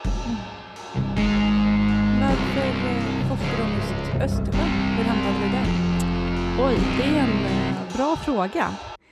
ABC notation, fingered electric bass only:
X:1
M:4/4
L:1/16
Q:"Swing" 1/4=54
K:Fdor
V:1 name="Fingered electric bass" clef=bass
z3 C,,, A,,,4 C,,,3 C,,, _D,,,2 C,,,2 | C,,,4 F,,,4 C,,,3 z4 z |]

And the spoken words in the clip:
Mm. Varför eh, forskar du om just Östersjön? Hur hamnade du där? Oj, det är en eh, bra fråga.